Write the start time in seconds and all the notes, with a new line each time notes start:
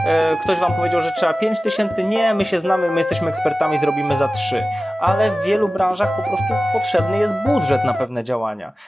Already playing: G5
0.18 G#5, tabla te
0.33 tabla te
0.45 tabla ke
0.58 tabla te
0.67 F#5, tabla tin, tabla ge
1.17 E5, tabla tin
1.65 C5, tabla te
1.77 E5, tabla te
1.91 tabla ke
2.03 tabla te
2.16 tabla na
2.40 tabla ke
2.64 C5, tabla tin
2.89 tabla na
3.12 E5, tabla tin, tabla ge
3.37 F#5
3.61 F#5, tabla na
3.72 G5
4.09 G#5, tabla na, tabla ge
4.34 F#5, tabla ge
4.59 tabla tin, tabla ge
4.82 E5
5.07 C#5, tabla na, tabla ge
5.55 tabla te
5.67 tabla te
5.78 tabla ke
5.91 tabla te
6.02 E5, tabla na, tabla ge
6.25 G5, tabla te
6.39 tabla ge
6.50 F#5, tabla na, tabla ge
6.97 E5, tabla na, tabla ge
7.46 F#5, tabla na, tabla ge
7.70 tabla ge
7.94 E5, tabla te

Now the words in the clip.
e, ktoś wam powiedział, że trzeba 5000, nie, my się znamy, my jesteśmy ekspertami, zrobimy za 3. Ale w wielu branżach po prostu potrzebny jest budżet na pewne działania.